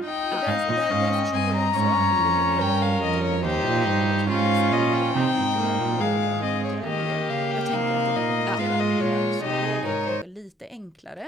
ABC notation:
X:1
M:4/4
L:1/16
Q:1/4=70
K:Ab
V:1 name="Violin"
g2 f e f g a b4- b g f e d | c4 f2 e g4- g f2 e d | e2 f g f2 e2 f e d2 e2 d2 |]
V:2 name="Violin"
e8 d4 B4 | G4 F4 E4 A4 | G4 E4 F4 G A B c |]
V:3 name="Viola"
E4 D2 C2 D8 | E4 D4 C2 B,2 A,2 C2 | B,8 A,4 E4 |]
V:4 name="Cello" clef=bass
z2 A,, B,, A,,2 G,,2 A,, G,, F,,2 G,,2 F,,2 | E,, B,, G,,2 A,,2 B,,2 C, A,,2 B,, A,,4 | E,2 D,2 C,2 B,,2 A,,2 B,,2 C,2 A,,2 |]